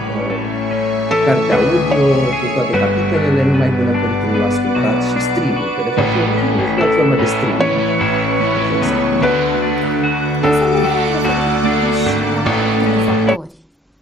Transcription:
Already playing: A1 A2 A3 C#4 C#5 E5 G#5 C#6
0.30 A3
0.71 C#4
1.11 E3 A4
1.51 C#2 G#4 B4
1.91 C#4 C#5
2.33 G#4
2.73 G1 G3 F#4 B4 D5 F#5 D6
3.14 D4
3.54 B3
3.94 D4
4.34 B3
4.75 B1 F#4
5.16 D4
5.56 F#4
5.97 A1 A2 A3 C#4 E4 B4 E5 A5 C#6
6.37 C#4
6.58 A1
6.68 B6
6.78 E4 A4
7.19 A1 C#4 E4 B4
7.23 C#4
7.59 E3 A3 C#4 E4 C#5
7.64 B4
8.00 A1 E4
8.40 A3 C#4 E4
8.44 B4
8.81 C#2 B3
9.20 D2 D3 A3 D4 A4 B4 F#5
9.24 F#4 A4 D5 D6
9.62 D4
9.83 D2
10.03 F#4
10.43 D2 D4 A4
10.83 A3 D4 F#4
10.88 A4
11.24 D2 F#4
11.64 A3 D4 F#4
11.69 A4
12.06 G#1 A3
12.45 A1 A2 A3 C#4 E4 B4 C#5 E5 B5
12.86 C#4
13.08 A1
13.27 E4 C#5

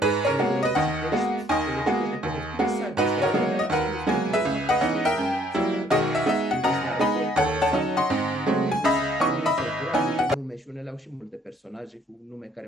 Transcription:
0.02 G#2 G#4 B4
0.25 A#4 C#5
0.39 G#3 A#3 B3 F#4
0.63 B4 D#5
0.75 D#2 D#3 D#5 F#5
1.12 G#3 A#3 B3 F#4
1.49 D#2 D#3 D#5 G#5
1.86 G#3 A#3 B3 F#4
2.23 D#2
2.59 G#3 A#3 B3 F#4
2.97 G#2 D#4 F#4 B4
3.22 F#4 A#4 C#5
3.34 F#3 G#3 A#3 B3
3.59 D#5
3.70 D#2 A#4 B4 F#5
4.07 F#3 G#3 A#3 B3 G#5
4.33 G#4 B4 E5
4.45 C#2
4.69 B4 D#5 F#5
4.81 E3 B3 C#4 D#4
5.05 A#4 E5 G5
5.18 F#2
5.54 F#3 G3 A#3 E4
5.90 B1 D#3 F#4 G#4 D#5
6.15 E5
6.26 G#3 B3 D#4 E5
6.51 F#5
6.64 F#1 F#2 D#5 F#5 A#5
7.00 G#3 B3 D#4 D#5 G#5 B5
7.36 D#2 A4 C#5 F#5
7.62 C#5 F#5 A5
7.73 F#3 C#4 D#4
7.97 D#5 F#5 C6
8.10 G#2 C4
8.46 F#3 G#3 A3 C4
8.72 G#5
8.84 C#2 C#3 D#5 E5 B5
9.20 E3 B3 C#4 D#4 C#6
9.46 D#5 E5 B5
9.58 G#1
9.94 E3 B3 C#4 D#4 G#5
10.19 F#5
10.29 A#1

